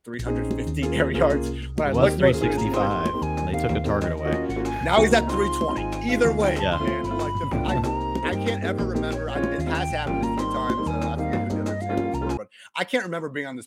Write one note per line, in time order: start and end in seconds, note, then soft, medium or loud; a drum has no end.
0.19 0.64 A#1 medium
0.19 high conga soft
0.19 maracas medium
0.26 0.66 C4 medium
0.26 0.66 C#4 medium
0.26 0.66 D#4 medium
0.26 0.66 G#4 medium
0.35 high conga soft
0.35 maracas soft
0.51 high conga medium
0.51 maracas soft
0.66 1.11 D#2 medium
0.66 high conga soft
0.66 maracas medium
0.82 1.05 A#3 medium
0.82 1.05 C#4 medium
0.82 1.05 F4 medium
0.82 1.05 G#4 medium
0.82 high conga soft
0.82 maracas medium
0.99 high conga soft
0.99 maracas soft
1.14 1.89 C2 medium
1.14 1.46 A#3 medium
1.14 1.47 C#4 medium
1.14 1.47 F4 medium
1.14 1.47 G#4 medium
1.14 high conga medium
1.14 maracas soft
1.30 high conga medium
1.30 maracas medium
1.46 high conga soft
1.46 maracas medium
1.62 high conga soft
1.62 maracas soft
1.78 high conga medium
1.78 maracas soft
1.94 2.38 D#2 medium
1.94 high conga soft
1.94 maracas medium
2.01 2.10 A#3 medium
2.01 2.10 C4 medium
2.01 2.10 D#4 medium
2.01 2.10 G4 loud
2.10 high conga soft
2.10 maracas medium
2.27 high conga soft
2.27 maracas soft
2.33 2.39 A#3 medium
2.33 2.39 C#4 medium
2.33 2.39 F4 medium
2.33 2.40 G#4 medium
2.41 3.16 G#1 medium
2.41 2.47 A#3 medium
2.41 2.47 C#4 medium
2.41 2.47 F4 medium
2.41 2.48 G#4 loud
2.41 2.59 G#5 medium
2.41 high conga soft
2.41 maracas soft
2.49 2.72 A#3 medium
2.49 2.72 C#4 medium
2.49 2.72 F4 medium
2.49 2.72 G#4 medium
2.58 2.75 A#5 medium
2.58 high conga medium
2.58 maracas medium
2.73 3.02 A#3 medium
2.73 3.02 C4 medium
2.73 3.02 D#4 medium
2.73 3.02 G4 medium
2.73 3.24 C6 medium
2.73 high bongo medium
2.73 high conga soft
2.73 maracas medium
2.89 high conga soft
2.89 maracas soft
3.05 high bongo medium
3.05 high conga medium
3.05 maracas soft
3.13 3.42 A#3 medium
3.13 3.41 C4 medium
3.13 3.42 D#4 medium
3.13 3.42 G4 medium
3.21 3.66 D#2 medium
3.21 3.53 G#5 loud
3.21 high conga soft
3.21 maracas medium
3.37 high bongo medium
3.37 high conga soft
3.37 maracas medium
3.53 3.75 A#3 medium
3.53 3.76 C4 medium
3.53 3.76 D#4 medium
3.53 3.76 G4 medium
3.53 3.83 F5 loud
3.53 high conga soft
3.53 maracas soft
3.69 4.43 D#2 medium
3.69 high bongo medium
3.69 low bongo medium
3.69 high conga medium
3.69 maracas soft
3.84 4.01 A#3 medium
3.84 4.01 C4 medium
3.84 4.01 D#4 medium
3.84 4.01 G4 medium
3.84 maracas medium
4.01 4.16 D#5 medium
4.01 high bongo medium
4.01 high conga soft
4.01 maracas medium
4.17 4.47 D#5 medium
4.17 high bongo soft
4.17 high conga soft
4.17 maracas soft
4.25 4.47 A#3 medium
4.25 4.47 C#4 medium
4.25 4.48 F4 medium
4.25 4.48 F#4 medium
4.33 high bongo medium
4.33 high conga medium
4.33 maracas soft
4.48 4.79 G#1 medium
4.48 4.63 F#5 medium
4.48 high bongo soft
4.48 high conga soft
4.48 maracas medium
4.56 4.65 A#3 medium
4.56 4.65 C#4 medium
4.56 4.65 F4 medium
4.56 4.65 F#4 medium
4.64 4.94 G#5 medium
4.64 high bongo medium
4.64 high conga soft
4.64 maracas medium
4.81 4.96 C2 medium
4.81 high conga soft
4.81 maracas soft
4.96 5.71 C#2 medium
4.96 5.19 A#3 medium
4.96 5.19 C4 medium
4.96 5.19 D#4 medium
4.96 5.19 F#4 medium
4.96 5.03 G#5 medium
4.96 high bongo medium
4.96 low bongo medium
4.96 high conga soft
4.96 maracas soft
5.12 5.31 A#5 medium
5.12 high bongo soft
5.12 high conga medium
5.12 maracas medium
5.27 5.56 G#3 medium
5.27 5.56 C4 medium
5.27 5.56 D#4 medium
5.27 5.56 F4 medium
5.27 5.79 C6 loud
5.27 high bongo medium
5.27 maracas medium
5.45 high conga soft
5.45 maracas soft
5.61 high bongo medium
5.61 high conga medium
5.61 maracas soft
5.68 5.96 G#3 medium
5.68 5.96 C4 medium
5.68 5.96 D#4 medium
5.68 5.96 F4 medium
5.76 6.21 G#1 medium
5.76 6.10 G#5 medium
5.76 high conga soft
5.76 maracas medium
5.92 high bongo medium
5.92 high conga soft
5.92 maracas medium
6.08 6.31 G#3 medium
6.08 6.31 C4 medium
6.08 6.31 D#4 medium
6.08 6.31 F4 medium
6.08 6.43 F5 medium
6.08 high conga soft
6.08 maracas soft
6.24 6.98 D2 medium
6.24 high bongo medium
6.24 low bongo medium
6.24 high conga medium
6.24 maracas soft
6.39 6.56 G#3 medium
6.39 6.56 C4 medium
6.39 6.56 D#4 medium
6.39 6.56 F4 medium
6.39 6.56 G5 medium
6.39 maracas medium
6.55 6.72 A5 medium
6.55 high bongo medium
6.55 high conga soft
6.55 maracas medium
6.71 7.06 C6 medium
6.71 high bongo soft
6.71 high conga soft
6.71 maracas soft
6.80 7.02 A3 medium
6.80 7.02 C4 medium
6.80 7.02 E4 medium
6.80 7.03 F4 medium
6.88 high bongo medium
6.88 high conga medium
6.88 maracas soft
7.03 7.48 G1 medium
7.03 7.54 B5 medium
7.03 high bongo soft
7.03 high conga soft
7.03 maracas medium
7.10 7.19 A3 medium
7.10 7.19 C4 medium
7.10 7.19 E4 medium
7.10 7.19 F4 medium
7.19 high bongo medium
7.19 high conga soft
7.19 maracas medium
7.36 high conga soft
7.36 maracas soft
7.51 8.25 C2 medium
7.51 7.74 A3 medium
7.51 7.74 B3 medium
7.51 7.74 D4 medium
7.51 7.74 F4 medium
7.51 7.70 G5 medium
7.51 high bongo medium
7.51 low bongo medium
7.51 high conga soft
7.51 maracas soft
7.68 7.84 A5 medium
7.68 high bongo soft
7.68 high conga medium
7.68 maracas medium
7.83 8.11 A#3 medium
7.83 8.11 C4 medium
7.83 8.11 D#4 medium
7.83 8.12 G4 medium
7.83 8.28 A#5 medium
7.83 high bongo medium
7.83 high conga soft
7.83 maracas medium
8.01 high conga soft
8.01 maracas soft
8.15 high bongo medium
8.15 high conga medium
8.15 maracas soft
8.23 8.51 A#3 medium
8.23 8.51 C4 medium
8.23 8.51 D#4 medium
8.23 8.51 G4 medium
8.32 8.76 G2 medium
8.32 8.61 G5 medium
8.32 high conga soft
8.32 maracas medium
8.47 high bongo medium
8.47 high conga soft
8.47 maracas medium
8.62 8.85 A#3 medium
8.62 8.85 C4 medium
8.62 8.85 D#4 medium
8.62 8.85 G4 medium
8.62 high conga soft
8.62 maracas soft
8.78 9.53 A#1 medium
8.78 high bongo medium
8.78 low bongo medium
8.78 high conga medium
8.78 maracas soft
8.94 9.10 A#3 medium
8.94 9.11 C4 medium
8.94 9.11 D#4 medium
8.94 9.11 G4 medium
8.94 high conga medium
8.94 maracas medium
9.11 9.26 C#5 medium
9.11 high bongo medium
9.11 high conga soft
9.11 maracas medium
9.27 9.62 C#5 medium
9.27 high bongo soft
9.27 high conga soft
9.27 maracas soft
9.35 9.57 G#3 medium
9.35 9.57 C4 medium
9.35 9.57 C#4 medium
9.35 9.58 F4 medium
9.43 high bongo medium
9.43 high conga medium
9.43 maracas soft
9.58 9.88 D#2 medium
9.58 9.75 F5 medium
9.58 high bongo soft
9.58 high conga soft
9.58 maracas medium
9.66 9.74 G#3 medium
9.66 9.74 C4 medium
9.66 9.74 C#4 medium
9.66 9.75 F4 medium
9.75 10.05 G5 medium
9.75 high bongo medium
9.75 high conga soft
9.75 maracas medium
9.90 10.05 A#1 medium
9.90 high conga soft
9.90 maracas soft
10.06 10.80 G#1 medium
10.06 10.28 G3 medium
10.06 10.29 A#3 medium
10.06 10.29 C#4 medium
10.06 10.29 F4 medium
10.06 10.25 G5 medium
10.06 high bongo medium
10.06 low bongo medium
10.06 high conga soft
10.06 maracas soft
10.23 10.41 A#5 medium
10.23 high bongo soft
10.23 high conga medium
10.23 maracas medium
10.37 10.65 G3 medium
10.37 10.66 A#3 medium
10.37 10.65 C4 medium
10.37 10.66 D#4 medium
10.37 10.89 C6 loud
10.37 high bongo medium
10.37 high conga soft
10.37 maracas medium
10.54 high conga soft
10.54 maracas soft
10.70 high bongo medium
10.70 high conga medium
10.70 maracas soft
10.78 11.06 G3 medium
10.78 11.06 A#3 medium
10.78 11.06 C4 medium
10.78 11.06 D#4 medium
10.86 11.30 D#2 medium
10.86 11.18 G#5 medium
10.86 high conga soft
10.86 maracas medium
11.02 high bongo medium
11.02 high conga soft
11.02 maracas medium
11.17 11.40 G3 medium
11.17 11.40 A#3 medium
11.17 11.40 C4 medium
11.17 11.40 D#4 medium
11.17 11.48 F5 medium
11.17 high conga soft
11.17 maracas soft
11.33 12.08 G2 medium
11.33 high bongo medium
11.33 low bongo medium
11.33 high conga medium
11.33 maracas soft
11.50 11.66 G3 medium
11.50 11.66 A#3 medium
11.50 11.66 C4 medium
11.50 11.66 D#4 medium
11.50 high conga medium
11.50 maracas medium
11.65 11.83 D#5 medium
11.65 high bongo medium
11.65 high conga soft
11.65 maracas medium
11.81 12.16 F5 medium
11.81 high bongo soft
11.81 high conga soft
11.81 maracas soft
11.89 12.12 G3 medium
11.89 12.12 A#3 medium
11.89 12.12 C#4 medium
11.89 12.12 F4 medium
11.97 high bongo medium
11.97 high conga medium
11.97 maracas soft
12.13 12.37 C2 medium
12.13 12.32 A#5 medium
12.13 high bongo soft
12.13 high conga soft
12.13 maracas medium
12.21 12.29 G3 medium
12.21 12.29 A#3 medium
12.21 12.30 C#4 medium
12.21 12.30 F4 medium
12.29 12.37 G#5 medium
12.29 high bongo medium
12.29 high conga soft
12.29 maracas medium